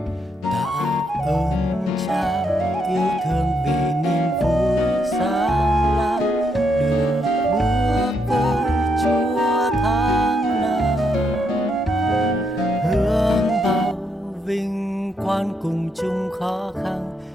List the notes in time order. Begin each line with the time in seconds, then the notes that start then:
0.06 F#2
0.43 F#3 A#3 C#4 F4 A#5
0.65 C#6
0.79 F#3 A#3 C#4 F4
0.84 A#5
1.08 G#5
1.15 C#2
1.20 F#5
1.51 F#3 A#3 C#4 F4
1.86 F#3 A#3 C#4 F4
2.08 G#5
2.23 F#2 F#5
2.44 D#5
2.59 F#3 A#3 C#4 F#4 F5
2.74 G#5
2.80 F#5
2.95 F#3 A#3 C#4 F#4 G#5
3.19 F#5
3.30 C#2
3.67 F#3 A#3 C#4 F#4
4.04 F#3 A#3 C#4 F#4 F5
4.41 B1 B3 D#5
4.76 A#3 B3 D#4 F#4
5.11 A#3 B3 D#4 F#4 F#5
5.29 D#4 F#5
5.47 C#2 F4 G#5
5.83 B3 C#4 F4 G#4
6.17 B3 C#4 F4 D#5
6.21 G#4
6.53 D#2 A#3 C#5
6.90 A#3 C#4 D#4 G4
7.23 A#3 C#4 G4 F5
7.27 D#4
7.58 G#1 D#4 F#5
7.96 G#3 C4 D#4 F#4
8.14 A#1
8.28 D#4 G#5
8.32 C2 G#3 C4 D#4 F#4
8.44 F#4 A#5
8.51 D#2 F4 G#5
8.62 D#4 G5
8.68 D#2
9.02 A#3 C#4 D#4 G4
9.35 A#3 C#4 D#4 G4 A#5
9.71 G#1 D#4 G#5
10.08 G#3 B3 D#4 F#4
10.42 G#3 B3 D#4 F#4 F#5
10.76 C#2 C#4 F5
10.96 B3 D#5
11.13 G#3 B3 C#4 F4 C#5
11.47 G#3 B3 C#4 F4 D#5
11.68 C#4 F5
11.86 F#2 D#4 F#5
12.20 F#3 A#3 C#4 D#4
12.57 F#3 A#3 C#4 D#4 F5
12.92 B1 D#5
13.29 F#3 A#3 B3 D#4 F#4
13.49 F5
13.64 F#3 A#3 B3 D#4 F#4 F#5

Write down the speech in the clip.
Tạ ơn cha, yêu thương vì niềm vui sáng lang được bước với chúa tháng năm cao bao vinh quang cùng chung khó khăn,